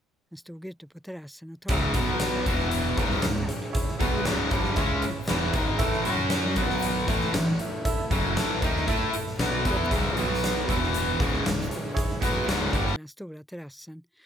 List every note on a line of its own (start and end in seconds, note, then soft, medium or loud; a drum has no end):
1.68 1.94 C#1 loud
1.68 1.95 C#2 loud
1.68 1.95 G#2 loud
1.68 1.96 C#3 loud
1.68 1.91 G#4 loud
1.68 1.91 C#5 medium
1.68 1.91 E5 loud
1.68 kick loud
1.68 closed hi-hat medium
1.94 2.43 B1 medium
1.94 2.46 B2 medium
1.94 2.47 F#3 medium
1.94 2.47 B3 medium
1.94 2.37 F#4 medium
1.94 2.47 F#4 medium
1.94 2.36 B4 medium
1.94 2.37 F#5 medium
1.94 2.47 F#5 medium
1.94 kick loud
1.94 closed hi-hat medium
2.20 snare loud
2.20 closed hi-hat medium
2.46 2.95 E1 medium
2.46 2.98 E2 medium
2.46 2.98 B2 loud
2.46 2.98 E3 medium
2.46 2.99 B3 medium
2.46 2.88 E4 medium
2.46 2.99 E4 medium
2.46 2.88 B4 medium
2.46 2.98 E5 medium
2.46 2.88 E5 medium
2.46 kick medium
2.46 closed hi-hat medium
2.59 snare soft
2.71 closed hi-hat medium
2.97 3.22 C#1 medium
2.97 3.23 C#2 medium
2.97 3.24 G#2 medium
2.97 3.24 C#3 loud
2.97 5.79 C#4 medium
2.97 3.39 E4 medium
2.97 3.39 G#4 medium
2.97 5.79 G#4 medium
2.97 3.39 C#5 medium
2.97 5.79 E5 medium
2.97 kick loud
2.97 closed hi-hat medium
3.10 snare soft
3.22 3.48 C#1 medium
3.22 3.45 C#2 medium
3.22 3.45 G#2 medium
3.22 snare loud
3.22 closed hi-hat medium
3.48 3.69 E4 medium
3.48 3.69 G#4 medium
3.48 3.70 C#5 medium
3.48 closed hi-hat medium
3.73 3.95 E4 loud
3.73 3.95 G#4 medium
3.73 3.95 C#5 loud
3.73 kick loud
3.73 closed hi-hat medium
3.88 snare soft
3.99 4.24 B1 medium
3.99 4.25 B2 medium
3.99 4.25 F#3 medium
3.99 4.26 B3 loud
3.99 4.21 E4 medium
3.99 4.21 G#4 medium
3.99 4.21 C#5 medium
3.99 kick loud
3.99 closed hi-hat medium
4.25 4.51 C#1 medium
4.25 4.51 C#2 loud
4.25 4.51 G#2 loud
4.25 4.51 C#3 loud
4.25 4.47 E4 medium
4.25 4.47 G#4 medium
4.25 4.47 C#5 medium
4.25 snare loud
4.25 closed hi-hat medium
4.51 4.76 G1 loud
4.51 4.77 G2 medium
4.51 4.76 D3 loud
4.51 4.77 G3 medium
4.51 4.72 E4 medium
4.51 4.73 G#4 medium
4.51 4.73 C#5 medium
4.51 kick loud
4.51 closed hi-hat medium
4.64 snare soft
4.76 5.01 C#2 medium
4.76 5.02 C#3 medium
4.76 5.03 G#3 medium
4.76 5.03 C#4 loud
4.76 4.98 E4 loud
4.76 4.98 G#4 loud
4.76 4.98 C#5 loud
4.76 kick loud
4.76 closed hi-hat medium
5.02 5.24 E4 medium
5.02 5.23 G#4 medium
5.02 5.24 C#5 medium
5.02 closed hi-hat medium
5.27 5.54 E1 medium
5.27 5.54 E2 medium
5.27 5.54 B2 loud
5.27 5.54 E3 loud
5.27 5.49 E4 medium
5.27 5.50 G#4 medium
5.27 5.49 C#5 medium
5.27 snare loud
5.27 closed hi-hat medium
5.53 5.78 G#1 loud
5.53 5.78 G#2 medium
5.53 5.78 D#3 medium
5.53 5.79 G#3 medium
5.53 5.74 E4 medium
5.53 5.74 G#4 medium
5.53 5.74 C#5 medium
5.53 kick loud
5.53 closed hi-hat medium
5.79 6.04 A1 loud
5.79 6.05 A2 loud
5.79 6.05 E3 loud
5.79 6.05 A3 loud
5.79 6.00 E4 loud
5.79 6.00 A4 loud
5.79 6.00 E5 loud
5.79 kick loud
5.79 closed hi-hat loud
5.92 snare soft
6.05 6.55 F#2 medium
6.05 6.56 F#3 medium
6.05 6.57 C#4 medium
6.05 6.47 F#4 medium
6.05 6.57 F#4 medium
6.05 6.47 C#5 medium
6.05 6.47 F#5 medium
6.05 6.58 F#5 medium
6.05 closed hi-hat medium
6.30 snare loud
6.30 closed hi-hat medium
6.56 7.05 B1 loud
6.56 7.08 B2 medium
6.56 7.08 F#3 loud
6.56 7.08 B3 loud
6.56 6.98 F#4 medium
6.56 7.09 F#4 medium
6.56 6.99 B4 medium
6.56 6.99 F#5 medium
6.56 kick medium
6.56 closed hi-hat medium
6.60 7.10 B3 medium
6.60 7.10 F#5 medium
6.70 snare soft
6.82 closed hi-hat medium
7.08 7.32 A1 loud
7.08 7.33 A2 medium
7.08 7.33 E3 medium
7.08 7.34 A3 loud
7.08 7.50 E4 medium
7.08 7.50 A4 medium
7.08 7.50 E5 loud
7.08 kick loud
7.08 closed hi-hat medium
7.13 9.90 A3 medium
7.13 9.91 E4 medium
7.13 9.90 E5 medium
7.21 snare soft
7.34 7.59 A1 medium
7.34 7.55 A2 medium
7.34 7.55 E3 medium
7.34 snare loud
7.34 closed hi-hat medium
7.59 7.81 E4 medium
7.59 7.81 A4 medium
7.59 7.81 E5 medium
7.59 closed hi-hat medium
7.85 8.06 E4 loud
7.85 8.06 A4 loud
7.85 8.06 E5 loud
7.85 kick loud
7.85 closed hi-hat loud
8.11 8.35 F#1 loud
8.11 8.36 F#2 medium
8.11 8.37 C#3 medium
8.11 8.37 F#3 medium
8.11 8.32 E4 medium
8.11 8.33 A4 medium
8.11 8.32 E5 medium
8.11 kick loud
8.11 closed hi-hat medium
8.36 8.61 A1 medium
8.36 8.62 A2 medium
8.36 8.62 E3 medium
8.36 8.62 A3 loud
8.36 8.58 E4 medium
8.36 8.58 A4 medium
8.36 8.58 E5 medium
8.36 snare loud
8.36 closed hi-hat medium
8.62 8.87 D#2 loud
8.62 8.88 D#3 medium
8.62 8.86 A#3 medium
8.62 8.88 D#4 medium
8.62 8.84 E4 medium
8.62 8.84 A4 medium
8.62 8.84 E5 medium
8.62 kick medium
8.62 closed hi-hat medium
8.76 snare soft
8.87 9.12 A2 medium
8.87 9.13 A3 medium
8.87 9.09 E4 loud
8.87 9.13 E4 medium
8.87 9.14 A4 loud
8.87 9.09 A4 loud
8.87 9.09 E5 loud
8.87 kick loud
8.87 closed hi-hat medium
9.14 9.35 E4 medium
9.14 9.35 A4 medium
9.14 9.35 E5 medium
9.14 closed hi-hat medium
9.27 snare soft
9.38 9.63 B1 medium
9.38 9.65 B2 medium
9.38 9.65 F#3 medium
9.38 9.65 B3 loud
9.38 9.61 E4 medium
9.38 9.61 A4 medium
9.38 9.61 E5 medium
9.38 snare loud
9.38 closed hi-hat medium
9.65 9.89 E2 loud
9.65 9.91 E3 medium
9.65 9.91 B3 medium
9.65 9.86 E4 medium
9.65 9.91 E4 medium
9.65 9.86 A4 medium
9.65 9.86 E5 medium
9.65 kick loud
9.65 closed hi-hat medium
9.90 10.15 C#1 medium
9.90 10.15 C#2 loud
9.90 10.16 G#2 loud
9.90 10.17 C#3 loud
9.90 10.11 G#4 loud
9.90 10.12 C#5 loud
9.90 10.11 E5 loud
9.90 kick loud
9.90 closed hi-hat medium
10.16 10.64 B1 medium
10.16 10.67 B2 medium
10.16 10.67 F#3 medium
10.16 10.68 B3 medium
10.16 10.66 B3 medium
10.16 10.57 F#4 medium
10.16 10.68 F#4 medium
10.16 10.58 B4 medium
10.16 10.57 F#5 medium
10.16 10.68 F#5 medium
10.16 closed hi-hat medium
10.44 snare loud
10.44 closed hi-hat medium
10.67 11.16 E1 medium
10.67 11.19 E2 medium
10.67 11.19 B2 medium
10.67 11.19 E3 loud
10.67 11.18 B3 medium
10.67 11.16 E4 medium
10.67 11.09 E4 medium
10.67 11.10 B4 medium
10.67 11.18 E5 medium
10.67 11.10 E5 loud
10.67 kick medium
10.67 closed hi-hat medium
10.83 snare soft
10.94 closed hi-hat medium
11.17 11.43 C#1 medium
11.17 11.45 C#2 medium
11.17 11.45 G#2 medium
11.17 12.96 G#3 medium
11.17 12.96 E4 medium
11.17 11.60 E4 medium
11.17 11.60 G#4 medium
11.17 12.96 C#5 medium
11.17 11.60 C#5 medium
11.17 kick loud
11.17 closed hi-hat medium
11.21 11.45 C#3 medium
11.34 snare soft
11.45 11.69 C#1 medium
11.45 11.66 C#2 medium
11.45 11.66 G#2 medium
11.45 snare loud
11.45 closed hi-hat medium
11.69 11.91 E4 medium
11.69 11.91 G#4 medium
11.69 11.91 C#5 medium
11.69 closed hi-hat medium
11.94 12.16 E4 loud
11.94 12.16 G#4 loud
11.94 12.16 C#5 loud
11.94 kick loud
11.94 closed hi-hat loud
12.10 snare soft
12.20 12.46 B1 medium
12.20 12.47 B2 medium
12.20 12.48 F#3 medium
12.20 12.41 E4 medium
12.20 12.42 G#4 medium
12.20 12.42 C#5 medium
12.20 kick medium
12.20 closed hi-hat medium
12.25 12.48 B3 loud
12.45 12.72 C#1 medium
12.45 12.72 C#2 medium
12.45 12.73 G#2 loud
12.45 12.67 E4 medium
12.45 12.67 G#4 medium
12.45 12.67 C#5 medium
12.45 closed hi-hat medium
12.49 12.73 C#3 loud
12.49 snare loud
12.73 12.96 G1 loud
12.73 12.96 G2 medium
12.73 12.96 D3 medium
12.73 12.96 G3 medium
12.73 12.94 E4 medium
12.73 12.94 G#4 medium
12.73 12.94 C#5 medium
12.73 kick loud
12.73 closed hi-hat medium
12.87 snare soft